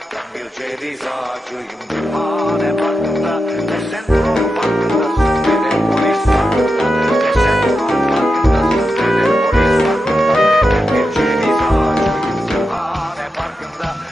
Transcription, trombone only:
0, 0, Header, 1, 2, 480
1, 0, Start_track
1, 0, Tempo, 544959
1, 1676, Time_signature, 2, 2, 24, 8
1, 11254, End_track
2, 0, Start_track
2, 0, Title_t, "Trombone"
2, 0, Program_c, 0, 57
2, 1665, Note_on_c, 0, 55, 46
2, 3562, Note_off_c, 0, 55, 0
2, 3835, Note_on_c, 0, 55, 40
2, 3933, Note_off_c, 0, 55, 0
2, 4314, Note_on_c, 0, 55, 54
2, 4411, Note_off_c, 0, 55, 0
2, 4795, Note_on_c, 0, 55, 60
2, 4893, Note_off_c, 0, 55, 0
2, 5278, Note_on_c, 0, 55, 60
2, 5374, Note_off_c, 0, 55, 0
2, 5762, Note_on_c, 0, 56, 55
2, 5858, Note_off_c, 0, 56, 0
2, 6234, Note_on_c, 0, 56, 59
2, 6331, Note_off_c, 0, 56, 0
2, 6720, Note_on_c, 0, 56, 49
2, 6815, Note_off_c, 0, 56, 0
2, 7216, Note_on_c, 0, 56, 46
2, 7308, Note_off_c, 0, 56, 0
2, 7688, Note_on_c, 0, 55, 49
2, 7782, Note_off_c, 0, 55, 0
2, 8168, Note_on_c, 0, 55, 55
2, 8261, Note_off_c, 0, 55, 0
2, 8659, Note_on_c, 0, 55, 54
2, 8750, Note_off_c, 0, 55, 0
2, 9117, Note_on_c, 0, 55, 56
2, 9212, Note_off_c, 0, 55, 0
2, 9606, Note_on_c, 0, 56, 51
2, 9699, Note_off_c, 0, 56, 0
2, 10077, Note_on_c, 0, 56, 65
2, 10171, Note_off_c, 0, 56, 0
2, 10545, Note_on_c, 0, 55, 48
2, 10641, Note_off_c, 0, 55, 0
2, 11032, Note_on_c, 0, 55, 55
2, 11126, Note_off_c, 0, 55, 0
2, 11254, End_track
0, 0, End_of_file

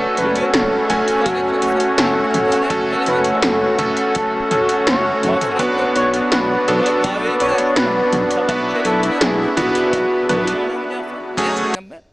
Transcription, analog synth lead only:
0, 0, Header, 1, 2, 480
1, 0, Start_track
1, 0, Tempo, 722892
1, 1796, Time_signature, 4, 2, 24, 8
1, 7803, End_track
2, 0, Start_track
2, 0, Title_t, "Analog synth lead"
2, 0, Program_c, 0, 81
2, 115, Note_on_c, 0, 71, 107
2, 208, Note_off_c, 0, 71, 0
2, 354, Note_on_c, 0, 69, 103
2, 832, Note_on_c, 0, 66, 100
2, 842, Note_off_c, 0, 69, 0
2, 1310, Note_off_c, 0, 66, 0
2, 1314, Note_on_c, 0, 69, 85
2, 1650, Note_off_c, 0, 69, 0
2, 2041, Note_on_c, 0, 71, 88
2, 2134, Note_off_c, 0, 71, 0
2, 2280, Note_on_c, 0, 69, 89
2, 2732, Note_off_c, 0, 69, 0
2, 2759, Note_on_c, 0, 69, 101
2, 3211, Note_off_c, 0, 69, 0
2, 3236, Note_on_c, 0, 73, 103
2, 3571, Note_off_c, 0, 73, 0
2, 3955, Note_on_c, 0, 73, 109
2, 4048, Note_off_c, 0, 73, 0
2, 4195, Note_on_c, 0, 71, 102
2, 4649, Note_off_c, 0, 71, 0
2, 4918, Note_on_c, 0, 73, 113
2, 5140, Note_off_c, 0, 73, 0
2, 5155, Note_on_c, 0, 71, 99
2, 5609, Note_off_c, 0, 71, 0
2, 5873, Note_on_c, 0, 69, 103
2, 5966, Note_off_c, 0, 69, 0
2, 6112, Note_on_c, 0, 68, 104
2, 6337, Note_off_c, 0, 68, 0
2, 6352, Note_on_c, 0, 66, 96
2, 7048, Note_off_c, 0, 66, 0
2, 7803, End_track
0, 0, End_of_file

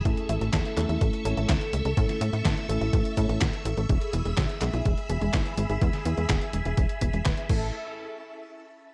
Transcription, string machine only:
0, 0, Header, 1, 2, 480
1, 0, Start_track
1, 0, Key_signature, 3, "major"
1, 0, Tempo, 480000
1, 54, Time_signature, 4, 2, 24, 8
1, 8933, End_track
2, 0, Start_track
2, 0, Title_t, "String machine"
2, 0, Program_c, 0, 50
2, 51, Note_on_c, 0, 88, 87
2, 52, Note_on_c, 0, 76, 75
2, 52, Note_on_c, 0, 85, 72
2, 53, Note_on_c, 0, 69, 80
2, 3855, Note_off_c, 0, 69, 0
2, 3855, Note_off_c, 0, 85, 0
2, 3897, Note_on_c, 0, 68, 78
2, 3897, Note_on_c, 0, 83, 71
2, 7453, Note_off_c, 0, 76, 0
2, 7453, Note_off_c, 0, 88, 0
2, 7460, Note_off_c, 0, 68, 0
2, 7460, Note_off_c, 0, 83, 0
2, 7496, Note_on_c, 0, 61, 75
2, 7496, Note_on_c, 0, 64, 67
2, 7496, Note_on_c, 0, 76, 69
2, 7496, Note_on_c, 0, 81, 78
2, 7497, Note_on_c, 0, 69, 67
2, 7718, Note_off_c, 0, 61, 0
2, 7718, Note_off_c, 0, 76, 0
2, 7718, Note_off_c, 0, 81, 0
2, 7719, Note_off_c, 0, 64, 0
2, 7719, Note_off_c, 0, 69, 0
2, 8933, End_track
0, 0, End_of_file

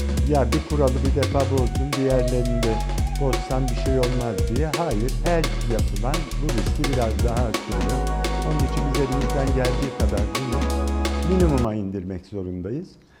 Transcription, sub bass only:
0, 0, Header, 1, 2, 480
1, 0, Start_track
1, 0, Key_signature, 5, "minor"
1, 0, Tempo, 350877
1, 239, Time_signature, 4, 2, 24, 8
1, 15932, End_track
2, 0, Start_track
2, 0, Title_t, "Sub bass"
2, 0, Program_c, 0, 38
2, 0, Note_on_c, 0, 37, 99
2, 823, Note_off_c, 0, 37, 0
2, 959, Note_on_c, 0, 37, 100
2, 1437, Note_on_c, 0, 35, 93
2, 1458, Note_off_c, 0, 37, 0
2, 1549, Note_off_c, 0, 35, 0
2, 1563, Note_on_c, 0, 42, 78
2, 2141, Note_off_c, 0, 42, 0
2, 2158, Note_on_c, 0, 30, 94
2, 2375, Note_off_c, 0, 30, 0
2, 2879, Note_on_c, 0, 30, 99
2, 4663, Note_off_c, 0, 30, 0
2, 4799, Note_on_c, 0, 30, 99
2, 5741, Note_off_c, 0, 30, 0
2, 5998, Note_on_c, 0, 27, 95
2, 6215, Note_off_c, 0, 27, 0
2, 6717, Note_on_c, 0, 27, 99
2, 8502, Note_off_c, 0, 27, 0
2, 8636, Note_on_c, 0, 27, 100
2, 9590, Note_off_c, 0, 27, 0
2, 9598, Note_on_c, 0, 37, 84
2, 9815, Note_off_c, 0, 37, 0
2, 9837, Note_on_c, 0, 32, 93
2, 10055, Note_off_c, 0, 32, 0
2, 10560, Note_on_c, 0, 32, 97
2, 12343, Note_off_c, 0, 32, 0
2, 12478, Note_on_c, 0, 32, 101
2, 13420, Note_off_c, 0, 32, 0
2, 13678, Note_on_c, 0, 37, 93
2, 13895, Note_off_c, 0, 37, 0
2, 14398, Note_on_c, 0, 37, 99
2, 15932, Note_off_c, 0, 37, 0
2, 15932, End_track
0, 0, End_of_file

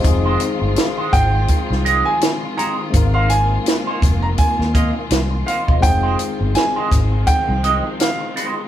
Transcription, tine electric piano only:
0, 0, Header, 1, 2, 480
1, 0, Start_track
1, 0, Key_signature, -4, "minor"
1, 0, Tempo, 723764
1, 31, Time_signature, 4, 2, 24, 8
1, 5754, End_track
2, 0, Start_track
2, 0, Title_t, "Tine electric piano"
2, 0, Program_c, 0, 4
2, 0, Control_c, 0, 64, 127
2, 0, Note_on_c, 0, 72, 64
2, 5, Note_on_c, 0, 56, 74
2, 17, Note_on_c, 0, 60, 66
2, 26, Note_on_c, 0, 63, 70
2, 38, Control_c, 0, 64, 0
2, 38, Note_on_c, 0, 65, 65
2, 48, Note_on_c, 0, 68, 83
2, 156, Note_off_c, 0, 72, 0
2, 162, Control_c, 0, 64, 127
2, 1909, Note_off_c, 0, 56, 0
2, 1915, Note_off_c, 0, 60, 0
2, 1920, Note_off_c, 0, 63, 0
2, 1926, Note_off_c, 0, 65, 0
2, 1926, Note_on_c, 0, 56, 62
2, 1931, Note_off_c, 0, 68, 0
2, 1936, Note_on_c, 0, 60, 58
2, 1946, Note_on_c, 0, 63, 62
2, 1956, Note_on_c, 0, 65, 59
2, 1957, Control_c, 0, 64, 0
2, 1968, Note_on_c, 0, 70, 78
2, 2058, Control_c, 0, 64, 127
2, 3830, Note_off_c, 0, 56, 0
2, 3835, Note_off_c, 0, 60, 0
2, 3840, Note_off_c, 0, 63, 0
2, 3845, Note_off_c, 0, 65, 0
2, 3846, Note_on_c, 0, 56, 66
2, 3851, Note_off_c, 0, 70, 0
2, 3855, Note_on_c, 0, 60, 65
2, 3867, Note_on_c, 0, 63, 59
2, 3876, Note_on_c, 0, 65, 63
2, 3877, Control_c, 0, 64, 0
2, 3887, Note_on_c, 0, 68, 72
2, 4010, Control_c, 0, 64, 127
2, 5751, Note_off_c, 0, 56, 0
2, 5754, Note_off_c, 0, 60, 0
2, 5754, Note_off_c, 0, 63, 0
2, 5754, Note_off_c, 0, 65, 0
2, 5754, Note_off_c, 0, 68, 0
2, 5754, End_track
0, 0, End_of_file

